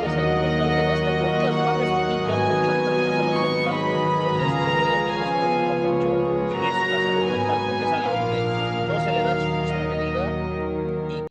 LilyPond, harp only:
\new Staff \with { instrumentName = "Harp" } { \time 3/4 \key ees \minor \tempo 4 = 81 \tuplet 3/2 { <ees bes>8 ees'8 bes8 ges'8 ees''8 ges'8 bes8 ees'8 bes8 } | \tuplet 3/2 { aes,8 ees8 ces'8 ges'8 ees''8 ges'8 ces'8 ees8 ces'8 } | \tuplet 3/2 { des8 aes8 ces'8 f'8 des''8 f'8 ces'8 aes8 ces'8 } | \tuplet 3/2 { ges,8 bes8 <ges' des''>8 aes,8 ees'8 <ges' ces''>8 bes,8 d'8 <f' bes'>8 } |
\tuplet 3/2 { ees8 bes8 ees'8 ges'8 bes'8 ges'8 ees'8 bes8 ees'8 } | }